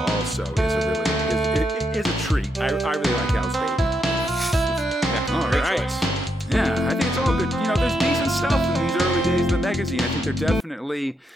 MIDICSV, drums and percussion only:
0, 0, Header, 1, 2, 480
1, 0, Start_track
1, 0, Tempo, 495868
1, 551, Time_signature, 4, 2, 24, 8
1, 10264, End_track
2, 0, Start_track
2, 0, Title_t, "Drums"
2, 71, Note_on_c, 9, 38, 82
2, 71, Note_on_c, 9, 42, 73
2, 168, Note_off_c, 9, 38, 0
2, 168, Note_off_c, 9, 42, 0
2, 201, Note_on_c, 9, 42, 42
2, 298, Note_off_c, 9, 42, 0
2, 309, Note_on_c, 9, 42, 67
2, 405, Note_off_c, 9, 42, 0
2, 442, Note_on_c, 9, 42, 44
2, 539, Note_off_c, 9, 42, 0
2, 549, Note_on_c, 9, 42, 69
2, 550, Note_on_c, 9, 36, 90
2, 645, Note_off_c, 9, 42, 0
2, 647, Note_off_c, 9, 36, 0
2, 681, Note_on_c, 9, 42, 40
2, 778, Note_off_c, 9, 42, 0
2, 787, Note_on_c, 9, 42, 54
2, 884, Note_off_c, 9, 42, 0
2, 918, Note_on_c, 9, 42, 42
2, 1015, Note_off_c, 9, 42, 0
2, 1021, Note_on_c, 9, 42, 88
2, 1023, Note_on_c, 9, 38, 103
2, 1117, Note_off_c, 9, 42, 0
2, 1120, Note_off_c, 9, 38, 0
2, 1155, Note_on_c, 9, 42, 45
2, 1252, Note_off_c, 9, 42, 0
2, 1263, Note_on_c, 9, 42, 61
2, 1360, Note_off_c, 9, 42, 0
2, 1398, Note_on_c, 9, 42, 47
2, 1494, Note_off_c, 9, 42, 0
2, 1508, Note_on_c, 9, 36, 82
2, 1511, Note_on_c, 9, 42, 76
2, 1605, Note_off_c, 9, 36, 0
2, 1608, Note_off_c, 9, 42, 0
2, 1642, Note_on_c, 9, 42, 47
2, 1739, Note_off_c, 9, 42, 0
2, 1746, Note_on_c, 9, 42, 58
2, 1843, Note_off_c, 9, 42, 0
2, 1879, Note_on_c, 9, 42, 50
2, 1976, Note_off_c, 9, 42, 0
2, 1986, Note_on_c, 9, 38, 85
2, 1986, Note_on_c, 9, 42, 73
2, 2083, Note_off_c, 9, 38, 0
2, 2083, Note_off_c, 9, 42, 0
2, 2121, Note_on_c, 9, 42, 47
2, 2217, Note_off_c, 9, 42, 0
2, 2229, Note_on_c, 9, 36, 92
2, 2229, Note_on_c, 9, 42, 68
2, 2326, Note_off_c, 9, 36, 0
2, 2326, Note_off_c, 9, 42, 0
2, 2363, Note_on_c, 9, 42, 43
2, 2460, Note_off_c, 9, 42, 0
2, 2469, Note_on_c, 9, 42, 72
2, 2566, Note_off_c, 9, 42, 0
2, 2602, Note_on_c, 9, 42, 39
2, 2699, Note_off_c, 9, 42, 0
2, 2711, Note_on_c, 9, 42, 49
2, 2807, Note_off_c, 9, 42, 0
2, 2845, Note_on_c, 9, 42, 42
2, 2941, Note_off_c, 9, 42, 0
2, 2946, Note_on_c, 9, 42, 86
2, 2949, Note_on_c, 9, 38, 105
2, 3043, Note_off_c, 9, 42, 0
2, 3046, Note_off_c, 9, 38, 0
2, 3079, Note_on_c, 9, 42, 50
2, 3176, Note_off_c, 9, 42, 0
2, 3187, Note_on_c, 9, 36, 81
2, 3187, Note_on_c, 9, 42, 68
2, 3283, Note_off_c, 9, 36, 0
2, 3284, Note_off_c, 9, 42, 0
2, 3322, Note_on_c, 9, 42, 46
2, 3419, Note_off_c, 9, 42, 0
2, 3427, Note_on_c, 9, 42, 74
2, 3524, Note_off_c, 9, 42, 0
2, 3559, Note_on_c, 9, 42, 49
2, 3656, Note_off_c, 9, 42, 0
2, 3664, Note_on_c, 9, 36, 80
2, 3664, Note_on_c, 9, 42, 56
2, 3761, Note_off_c, 9, 36, 0
2, 3761, Note_off_c, 9, 42, 0
2, 3797, Note_on_c, 9, 42, 47
2, 3893, Note_off_c, 9, 42, 0
2, 3906, Note_on_c, 9, 38, 86
2, 3906, Note_on_c, 9, 42, 75
2, 4002, Note_off_c, 9, 38, 0
2, 4002, Note_off_c, 9, 42, 0
2, 4039, Note_on_c, 9, 42, 45
2, 4136, Note_off_c, 9, 42, 0
2, 4143, Note_on_c, 9, 42, 69
2, 4240, Note_off_c, 9, 42, 0
2, 4274, Note_on_c, 9, 42, 43
2, 4371, Note_off_c, 9, 42, 0
2, 4382, Note_on_c, 9, 42, 73
2, 4385, Note_on_c, 9, 36, 92
2, 4479, Note_off_c, 9, 42, 0
2, 4482, Note_off_c, 9, 36, 0
2, 4517, Note_on_c, 9, 42, 40
2, 4614, Note_off_c, 9, 42, 0
2, 4624, Note_on_c, 9, 42, 53
2, 4720, Note_off_c, 9, 42, 0
2, 4756, Note_on_c, 9, 42, 42
2, 4853, Note_off_c, 9, 42, 0
2, 4863, Note_on_c, 9, 42, 85
2, 4866, Note_on_c, 9, 38, 104
2, 4960, Note_off_c, 9, 42, 0
2, 4962, Note_off_c, 9, 38, 0
2, 4998, Note_on_c, 9, 42, 47
2, 5094, Note_off_c, 9, 42, 0
2, 5107, Note_on_c, 9, 42, 69
2, 5203, Note_off_c, 9, 42, 0
2, 5240, Note_on_c, 9, 42, 46
2, 5337, Note_off_c, 9, 42, 0
2, 5347, Note_on_c, 9, 36, 89
2, 5348, Note_on_c, 9, 42, 73
2, 5443, Note_off_c, 9, 36, 0
2, 5445, Note_off_c, 9, 42, 0
2, 5479, Note_on_c, 9, 42, 46
2, 5575, Note_off_c, 9, 42, 0
2, 5587, Note_on_c, 9, 42, 60
2, 5684, Note_off_c, 9, 42, 0
2, 5722, Note_on_c, 9, 42, 51
2, 5818, Note_off_c, 9, 42, 0
2, 5829, Note_on_c, 9, 38, 88
2, 5829, Note_on_c, 9, 42, 73
2, 5926, Note_off_c, 9, 38, 0
2, 5926, Note_off_c, 9, 42, 0
2, 5964, Note_on_c, 9, 42, 44
2, 6061, Note_off_c, 9, 42, 0
2, 6069, Note_on_c, 9, 42, 71
2, 6165, Note_off_c, 9, 42, 0
2, 6200, Note_on_c, 9, 42, 44
2, 6297, Note_off_c, 9, 42, 0
2, 6309, Note_on_c, 9, 36, 84
2, 6310, Note_on_c, 9, 42, 70
2, 6405, Note_off_c, 9, 36, 0
2, 6407, Note_off_c, 9, 42, 0
2, 6440, Note_on_c, 9, 42, 41
2, 6536, Note_off_c, 9, 42, 0
2, 6549, Note_on_c, 9, 42, 52
2, 6646, Note_off_c, 9, 42, 0
2, 6682, Note_on_c, 9, 42, 44
2, 6779, Note_off_c, 9, 42, 0
2, 6787, Note_on_c, 9, 42, 85
2, 6790, Note_on_c, 9, 38, 103
2, 6884, Note_off_c, 9, 42, 0
2, 6887, Note_off_c, 9, 38, 0
2, 6924, Note_on_c, 9, 42, 48
2, 7021, Note_off_c, 9, 42, 0
2, 7028, Note_on_c, 9, 42, 70
2, 7029, Note_on_c, 9, 36, 86
2, 7125, Note_off_c, 9, 42, 0
2, 7126, Note_off_c, 9, 36, 0
2, 7160, Note_on_c, 9, 42, 46
2, 7256, Note_off_c, 9, 42, 0
2, 7271, Note_on_c, 9, 42, 73
2, 7367, Note_off_c, 9, 42, 0
2, 7403, Note_on_c, 9, 42, 47
2, 7499, Note_off_c, 9, 42, 0
2, 7507, Note_on_c, 9, 36, 81
2, 7507, Note_on_c, 9, 42, 60
2, 7604, Note_off_c, 9, 36, 0
2, 7604, Note_off_c, 9, 42, 0
2, 7641, Note_on_c, 9, 42, 48
2, 7737, Note_off_c, 9, 42, 0
2, 7747, Note_on_c, 9, 38, 96
2, 7747, Note_on_c, 9, 42, 73
2, 7844, Note_off_c, 9, 38, 0
2, 7844, Note_off_c, 9, 42, 0
2, 7883, Note_on_c, 9, 42, 47
2, 7979, Note_off_c, 9, 42, 0
2, 7988, Note_on_c, 9, 42, 72
2, 8084, Note_off_c, 9, 42, 0
2, 8122, Note_on_c, 9, 42, 46
2, 8219, Note_off_c, 9, 42, 0
2, 8229, Note_on_c, 9, 36, 90
2, 8231, Note_on_c, 9, 42, 78
2, 8326, Note_off_c, 9, 36, 0
2, 8328, Note_off_c, 9, 42, 0
2, 8362, Note_on_c, 9, 42, 40
2, 8459, Note_off_c, 9, 42, 0
2, 8473, Note_on_c, 9, 42, 55
2, 8570, Note_off_c, 9, 42, 0
2, 8604, Note_on_c, 9, 42, 44
2, 8701, Note_off_c, 9, 42, 0
2, 8709, Note_on_c, 9, 42, 94
2, 8711, Note_on_c, 9, 38, 104
2, 8805, Note_off_c, 9, 42, 0
2, 8808, Note_off_c, 9, 38, 0
2, 8842, Note_on_c, 9, 42, 47
2, 8939, Note_off_c, 9, 42, 0
2, 8948, Note_on_c, 9, 42, 67
2, 9044, Note_off_c, 9, 42, 0
2, 9082, Note_on_c, 9, 42, 47
2, 9179, Note_off_c, 9, 42, 0
2, 9188, Note_on_c, 9, 36, 85
2, 9190, Note_on_c, 9, 42, 80
2, 9285, Note_off_c, 9, 36, 0
2, 9287, Note_off_c, 9, 42, 0
2, 9323, Note_on_c, 9, 42, 48
2, 9420, Note_off_c, 9, 42, 0
2, 9429, Note_on_c, 9, 42, 61
2, 9526, Note_off_c, 9, 42, 0
2, 9563, Note_on_c, 9, 42, 47
2, 9660, Note_off_c, 9, 42, 0
2, 9670, Note_on_c, 9, 38, 91
2, 9670, Note_on_c, 9, 42, 79
2, 9767, Note_off_c, 9, 38, 0
2, 9767, Note_off_c, 9, 42, 0
2, 9801, Note_on_c, 9, 42, 46
2, 9898, Note_off_c, 9, 42, 0
2, 9907, Note_on_c, 9, 42, 75
2, 10004, Note_off_c, 9, 42, 0
2, 10039, Note_on_c, 9, 42, 48
2, 10135, Note_off_c, 9, 42, 0
2, 10145, Note_on_c, 9, 42, 74
2, 10146, Note_on_c, 9, 36, 83
2, 10242, Note_off_c, 9, 42, 0
2, 10243, Note_off_c, 9, 36, 0
2, 10264, End_track
0, 0, End_of_file